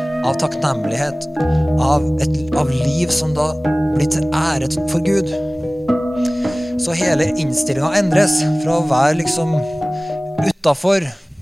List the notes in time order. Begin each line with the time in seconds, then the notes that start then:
Already playing: D#3 B3 D#5
0.01 kendang slap
0.24 E4
0.28 E5, kendang slap, kendang low
0.56 D#5
0.83 E5, kendang slap, kendang high
1.12 D#5, kendang slap
1.37 D#3 D#4 B4, kendang low
1.44 D#2
1.68 D#5, kendang slap
1.96 B4, kendang slap, kendang low
2.52 B3 E4 B4, kendang high
2.81 D#5, kendang slap
3.08 B4, kendang high
3.37 D#5
3.65 D#3 D#4 D#5, kendang high
3.93 B4, kendang slap
4.22 D#5, kendang low
4.49 kendang slap
4.76 D#4 E4 D#5, kendang slap, kendang low
5.05 B4
5.33 D#5
5.61 B4, kendang slap
5.89 B3 B4 D#5, kendang high, kendang low
6.17 D#5, kendang slap
6.44 D#5, kendang slap, kendang high, kendang low
7.01 D#4 E4 D#5, kendang high
7.29 D#5, kendang slap
7.57 D#5
7.84 D#5
8.12 D#3 D#4 F#5
8.41 D#5, kendang slap
8.68 F#5, kendang low
8.99 kendang slap
9.25 E4 F#4 F#5, kendang slap, kendang low
9.53 D#5
9.81 F#5, kendang high
10.10 D#5, kendang slap
10.38 D#3 D#4 E5, kendang low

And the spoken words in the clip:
av takknemlighet, av, et, av liv som da blir til ære for Gud. Så hele innstillinga endres fra å være liksom utafor,